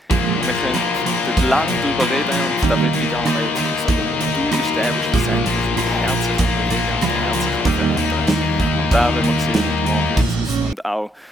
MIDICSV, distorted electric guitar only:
0, 0, Header, 1, 2, 480
1, 0, Start_track
1, 0, Tempo, 629591
1, 82, Time_signature, 4, 2, 24, 8
1, 8180, End_track
2, 0, Start_track
2, 0, Title_t, "Distorted electric guitar"
2, 0, Program_c, 0, 30
2, 77, Note_on_c, 0, 46, 76
2, 79, Note_on_c, 0, 53, 79
2, 87, Note_on_c, 0, 58, 90
2, 304, Note_off_c, 0, 46, 0
2, 313, Note_on_c, 0, 46, 72
2, 317, Note_off_c, 0, 53, 0
2, 320, Note_on_c, 0, 53, 75
2, 322, Note_off_c, 0, 58, 0
2, 325, Note_on_c, 0, 58, 83
2, 562, Note_off_c, 0, 46, 0
2, 571, Note_on_c, 0, 46, 68
2, 577, Note_off_c, 0, 58, 0
2, 580, Note_off_c, 0, 53, 0
2, 580, Note_on_c, 0, 58, 82
2, 583, Note_on_c, 0, 53, 81
2, 799, Note_off_c, 0, 46, 0
2, 808, Note_on_c, 0, 46, 81
2, 810, Note_off_c, 0, 53, 0
2, 813, Note_on_c, 0, 53, 95
2, 818, Note_off_c, 0, 58, 0
2, 821, Note_on_c, 0, 58, 90
2, 1036, Note_off_c, 0, 46, 0
2, 1045, Note_on_c, 0, 46, 72
2, 1048, Note_off_c, 0, 53, 0
2, 1051, Note_on_c, 0, 53, 80
2, 1052, Note_off_c, 0, 58, 0
2, 1055, Note_on_c, 0, 58, 77
2, 1277, Note_off_c, 0, 46, 0
2, 1286, Note_on_c, 0, 46, 69
2, 1287, Note_off_c, 0, 53, 0
2, 1289, Note_off_c, 0, 58, 0
2, 1290, Note_on_c, 0, 53, 66
2, 1292, Note_on_c, 0, 58, 73
2, 1509, Note_off_c, 0, 46, 0
2, 1518, Note_on_c, 0, 46, 68
2, 1528, Note_off_c, 0, 53, 0
2, 1530, Note_off_c, 0, 58, 0
2, 1532, Note_on_c, 0, 53, 74
2, 1533, Note_on_c, 0, 58, 81
2, 1748, Note_off_c, 0, 46, 0
2, 1757, Note_on_c, 0, 46, 61
2, 1763, Note_off_c, 0, 53, 0
2, 1765, Note_off_c, 0, 58, 0
2, 1766, Note_on_c, 0, 53, 71
2, 1768, Note_on_c, 0, 58, 80
2, 1986, Note_off_c, 0, 46, 0
2, 2000, Note_on_c, 0, 51, 80
2, 2004, Note_off_c, 0, 53, 0
2, 2007, Note_off_c, 0, 58, 0
2, 2007, Note_on_c, 0, 58, 89
2, 2011, Note_on_c, 0, 63, 84
2, 2233, Note_off_c, 0, 51, 0
2, 2240, Note_off_c, 0, 58, 0
2, 2240, Note_off_c, 0, 63, 0
2, 2242, Note_on_c, 0, 51, 82
2, 2244, Note_on_c, 0, 58, 73
2, 2249, Note_on_c, 0, 63, 82
2, 2475, Note_off_c, 0, 51, 0
2, 2483, Note_off_c, 0, 58, 0
2, 2484, Note_off_c, 0, 63, 0
2, 2484, Note_on_c, 0, 51, 89
2, 2486, Note_on_c, 0, 58, 83
2, 2493, Note_on_c, 0, 63, 86
2, 2708, Note_off_c, 0, 51, 0
2, 2717, Note_on_c, 0, 51, 77
2, 2718, Note_off_c, 0, 58, 0
2, 2719, Note_off_c, 0, 63, 0
2, 2721, Note_on_c, 0, 58, 88
2, 2728, Note_on_c, 0, 63, 91
2, 2953, Note_off_c, 0, 51, 0
2, 2962, Note_on_c, 0, 51, 73
2, 2965, Note_off_c, 0, 58, 0
2, 2965, Note_off_c, 0, 63, 0
2, 2968, Note_on_c, 0, 58, 79
2, 2975, Note_on_c, 0, 63, 82
2, 3188, Note_off_c, 0, 51, 0
2, 3197, Note_on_c, 0, 51, 63
2, 3204, Note_off_c, 0, 63, 0
2, 3205, Note_off_c, 0, 58, 0
2, 3208, Note_on_c, 0, 58, 75
2, 3213, Note_on_c, 0, 63, 79
2, 3429, Note_off_c, 0, 51, 0
2, 3436, Note_off_c, 0, 58, 0
2, 3437, Note_off_c, 0, 63, 0
2, 3438, Note_on_c, 0, 51, 71
2, 3439, Note_on_c, 0, 58, 87
2, 3446, Note_on_c, 0, 63, 75
2, 3666, Note_off_c, 0, 51, 0
2, 3675, Note_on_c, 0, 51, 65
2, 3678, Note_off_c, 0, 58, 0
2, 3678, Note_off_c, 0, 63, 0
2, 3681, Note_on_c, 0, 58, 77
2, 3687, Note_on_c, 0, 63, 82
2, 3905, Note_off_c, 0, 51, 0
2, 3910, Note_on_c, 0, 46, 80
2, 3911, Note_off_c, 0, 63, 0
2, 3913, Note_off_c, 0, 58, 0
2, 3916, Note_on_c, 0, 53, 90
2, 3918, Note_on_c, 0, 58, 84
2, 4148, Note_off_c, 0, 46, 0
2, 4157, Note_on_c, 0, 46, 68
2, 4161, Note_off_c, 0, 58, 0
2, 4163, Note_off_c, 0, 53, 0
2, 4164, Note_on_c, 0, 58, 88
2, 4167, Note_on_c, 0, 53, 82
2, 4378, Note_off_c, 0, 46, 0
2, 4387, Note_on_c, 0, 46, 74
2, 4389, Note_off_c, 0, 53, 0
2, 4392, Note_on_c, 0, 53, 82
2, 4394, Note_off_c, 0, 58, 0
2, 4397, Note_on_c, 0, 58, 91
2, 4610, Note_off_c, 0, 46, 0
2, 4620, Note_on_c, 0, 46, 82
2, 4625, Note_off_c, 0, 53, 0
2, 4625, Note_off_c, 0, 58, 0
2, 4628, Note_on_c, 0, 53, 87
2, 4628, Note_on_c, 0, 58, 90
2, 4858, Note_off_c, 0, 46, 0
2, 4867, Note_on_c, 0, 46, 83
2, 4868, Note_off_c, 0, 53, 0
2, 4871, Note_on_c, 0, 53, 91
2, 4876, Note_off_c, 0, 58, 0
2, 4879, Note_on_c, 0, 58, 94
2, 5102, Note_off_c, 0, 46, 0
2, 5112, Note_on_c, 0, 46, 65
2, 5119, Note_off_c, 0, 53, 0
2, 5119, Note_off_c, 0, 58, 0
2, 5122, Note_on_c, 0, 53, 70
2, 5122, Note_on_c, 0, 58, 78
2, 5352, Note_off_c, 0, 46, 0
2, 5361, Note_on_c, 0, 46, 73
2, 5363, Note_off_c, 0, 53, 0
2, 5366, Note_on_c, 0, 53, 71
2, 5371, Note_off_c, 0, 58, 0
2, 5374, Note_on_c, 0, 58, 77
2, 5584, Note_off_c, 0, 46, 0
2, 5593, Note_on_c, 0, 46, 71
2, 5595, Note_off_c, 0, 53, 0
2, 5598, Note_on_c, 0, 53, 75
2, 5599, Note_off_c, 0, 58, 0
2, 5602, Note_on_c, 0, 58, 73
2, 5823, Note_off_c, 0, 46, 0
2, 5839, Note_off_c, 0, 53, 0
2, 5839, Note_on_c, 0, 51, 81
2, 5842, Note_off_c, 0, 58, 0
2, 5842, Note_on_c, 0, 58, 82
2, 5849, Note_on_c, 0, 63, 90
2, 6063, Note_off_c, 0, 51, 0
2, 6067, Note_off_c, 0, 58, 0
2, 6070, Note_off_c, 0, 63, 0
2, 6072, Note_on_c, 0, 51, 85
2, 6076, Note_on_c, 0, 58, 78
2, 6079, Note_on_c, 0, 63, 89
2, 6302, Note_off_c, 0, 51, 0
2, 6310, Note_off_c, 0, 63, 0
2, 6311, Note_on_c, 0, 51, 80
2, 6315, Note_off_c, 0, 58, 0
2, 6319, Note_on_c, 0, 63, 90
2, 6325, Note_on_c, 0, 58, 80
2, 6545, Note_off_c, 0, 51, 0
2, 6551, Note_off_c, 0, 58, 0
2, 6554, Note_off_c, 0, 63, 0
2, 6555, Note_on_c, 0, 51, 85
2, 6560, Note_on_c, 0, 58, 94
2, 6563, Note_on_c, 0, 63, 97
2, 6786, Note_off_c, 0, 58, 0
2, 6787, Note_off_c, 0, 51, 0
2, 6792, Note_off_c, 0, 63, 0
2, 6795, Note_on_c, 0, 58, 89
2, 6796, Note_on_c, 0, 51, 79
2, 6802, Note_on_c, 0, 63, 89
2, 7019, Note_off_c, 0, 51, 0
2, 7024, Note_off_c, 0, 58, 0
2, 7026, Note_off_c, 0, 63, 0
2, 7028, Note_on_c, 0, 51, 66
2, 7033, Note_on_c, 0, 58, 83
2, 7035, Note_on_c, 0, 63, 74
2, 7263, Note_off_c, 0, 51, 0
2, 7270, Note_off_c, 0, 58, 0
2, 7272, Note_on_c, 0, 51, 71
2, 7274, Note_off_c, 0, 63, 0
2, 7280, Note_on_c, 0, 58, 89
2, 7283, Note_on_c, 0, 63, 87
2, 7501, Note_off_c, 0, 51, 0
2, 7505, Note_off_c, 0, 58, 0
2, 7507, Note_off_c, 0, 63, 0
2, 7510, Note_on_c, 0, 51, 68
2, 7514, Note_on_c, 0, 58, 72
2, 7516, Note_on_c, 0, 63, 77
2, 7740, Note_off_c, 0, 51, 0
2, 7742, Note_off_c, 0, 58, 0
2, 7743, Note_off_c, 0, 63, 0
2, 8180, End_track
0, 0, End_of_file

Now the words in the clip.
Wir können dort lang darüber reden und da will ich gar nicht, sondern du bist der, der schlussendlich die Herzen kann bewegen und die Herzen kann verändern. Und da, wenn wir sehen heute Morgen, Jesus, und auch,